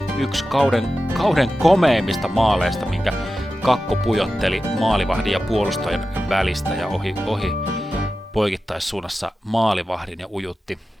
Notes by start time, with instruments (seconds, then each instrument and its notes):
Already playing: upright bass G1, steel-string acoustic guitar G2, five-string banjo D4 G4
0.07 steel-string acoustic guitar G3 A#3 D4 G4, five-string banjo G3, mandolin A#3 G4 D5 G5 C6, resonator guitar played with a steel bar G4
0.21 five-string banjo D4, steel-string acoustic guitar D4 G4
0.34 upright bass D2, steel-string acoustic guitar A2, resonator guitar played with a steel bar D4, five-string banjo D4, mandolin A#5
0.46 five-string banjo G3
0.58 steel-string acoustic guitar G2, mandolin A#3 G4 D5 F5 G5, resonator guitar played with a steel bar A#3, five-string banjo D4
0.72 resonator guitar played with a steel bar C4, five-string banjo G4, mandolin G5
0.84 upright bass F1, steel-string acoustic guitar F2, five-string banjo F4
0.97 five-string banjo G4
1.09 steel-string acoustic guitar F3 G3 C4 G4, five-string banjo G3, mandolin A3 F4 C5 G5 A5, resonator guitar played with a steel bar C4
1.22 resonator guitar played with a steel bar D4, five-string banjo G4, mandolin A#5
1.35 upright bass C2, steel-string acoustic guitar A2, five-string banjo C4, resonator guitar played with a steel bar C4, mandolin G5
1.47 resonator guitar played with a steel bar C4, five-string banjo G4, mandolin G5
1.59 steel-string acoustic guitar F3 G3 C4 G4, mandolin A3 F4 C5 G5, five-string banjo F4
1.73 five-string banjo G3, resonator guitar played with a steel bar D4, mandolin A#5
1.85 upright bass F1, steel-string acoustic guitar F2, five-string banjo F4, resonator guitar played with a steel bar F4, mandolin C6
1.98 resonator guitar played with a steel bar D4, five-string banjo G4, mandolin A#5
2.09 steel-string acoustic guitar F3 G3 C4 G4, five-string banjo G3, mandolin A3 F4 C5 G5 C6, resonator guitar played with a steel bar F4
2.24 five-string banjo G4
2.36 upright bass C2, steel-string acoustic guitar A2, five-string banjo C4, resonator guitar played with a steel bar C4, mandolin A5
2.49 resonator guitar played with a steel bar C4, five-string banjo G4, mandolin A5
2.60 steel-string acoustic guitar F3 G3 C4 G4, mandolin A3 F4 C5 G5, resonator guitar played with a steel bar C4, five-string banjo F4
2.74 five-string banjo G3, resonator guitar played with a steel bar C4, mandolin A5
2.86 upright bass G1, steel-string acoustic guitar G2, five-string banjo G3, resonator guitar played with a steel bar A#3, mandolin G5
2.99 five-string banjo D4
3.10 steel-string acoustic guitar G3 A#3 D4 G4, five-string banjo G3, mandolin A#3 G4 D5 F5 G5, resonator guitar played with a steel bar A#3
3.23 resonator guitar played with a steel bar G3, steel-string acoustic guitar D4 G4, five-string banjo G4, mandolin D#5
3.37 upright bass D2, steel-string acoustic guitar D3, resonator guitar played with a steel bar G3, five-string banjo D4, mandolin D5
3.50 resonator guitar played with a steel bar G3, five-string banjo D4, mandolin D#5
3.62 five-string banjo G3, steel-string acoustic guitar G3 A#3 D4 G4, resonator guitar played with a steel bar G3, mandolin A#3 G4 D5 G5
3.75 five-string banjo D4, steel-string acoustic guitar D4 G4
3.88 upright bass G1, steel-string acoustic guitar G2, resonator guitar played with a steel bar G3, five-string banjo D4, mandolin D5
4.01 five-string banjo G4
4.13 upright bass A#1, steel-string acoustic guitar G3 A#3 D4 G4, five-string banjo G3, mandolin A#3 G4 D5 G5
4.26 resonator guitar played with a steel bar A3, five-string banjo G4, mandolin F5
4.39 upright bass A1, steel-string acoustic guitar D3, resonator guitar played with a steel bar A#3, five-string banjo D4, mandolin G5
4.51 five-string banjo G4
4.63 upright bass G1, steel-string acoustic guitar G3 A#3 D4 G4, mandolin A#3 G4 D5 G5, resonator guitar played with a steel bar A#3, five-string banjo D4
4.77 five-string banjo G3, resonator guitar played with a steel bar C4, mandolin A5
4.89 upright bass F#1, steel-string acoustic guitar F#2, five-string banjo D4, resonator guitar played with a steel bar D4, mandolin G5
5.02 five-string banjo D4
5.13 steel-string acoustic guitar D3 A3 D4 F#4, mandolin A3 F#4 D5 F#5, five-string banjo A3, resonator guitar played with a steel bar A3
5.27 resonator guitar played with a steel bar F#3, five-string banjo D4, steel-string acoustic guitar D4 F#4, mandolin D#5
5.39 upright bass A#1, steel-string acoustic guitar A2, five-string banjo D4
5.53 resonator guitar played with a steel bar F#3, five-string banjo A3, mandolin D5
5.64 upright bass A1, steel-string acoustic guitar D3 A3 D4 F#4, resonator guitar played with a steel bar F#3, mandolin A3 F#4 D5 F#5, five-string banjo D4
5.78 resonator guitar played with a steel bar A3, five-string banjo D4, mandolin F#5
5.90 upright bass G1, steel-string acoustic guitar G2, resonator guitar played with a steel bar A#3, five-string banjo D4, mandolin G5
6.14 five-string banjo G3, steel-string acoustic guitar G3 A#3 D4 G4, mandolin A#3 G4 D5 G5
6.28 steel-string acoustic guitar D4 G4, five-string banjo G4
6.41 upright bass D2, steel-string acoustic guitar D3, five-string banjo D4
6.53 five-string banjo G4
6.65 steel-string acoustic guitar G3 A#3 D4 G4, mandolin A#3 G4 D5 G5, five-string banjo D4
6.75 five-string banjo G3, steel-string acoustic guitar G4, mandolin G5 A5
6.80 steel-string acoustic guitar D4
6.90 upright bass G1, steel-string acoustic guitar G2, mandolin G5
7.16 steel-string acoustic guitar G3 A#3 D4 G4, five-string banjo G3 D4, mandolin A#3 G4 D5 F5 G5
7.26 mandolin D#5
7.39 upright bass D2, steel-string acoustic guitar D3, mandolin D5
7.66 steel-string acoustic guitar G3 A#3 D4 G4, five-string banjo G3 D4, mandolin A#3 G4 D5 G5
7.79 steel-string acoustic guitar D4 G4
7.91 upright bass G1, steel-string acoustic guitar G2 D3 G3 A#3 D4 G4, five-string banjo G3 A#3, mandolin A#3 G4 D5 G5
7.96 five-string banjo D4 G4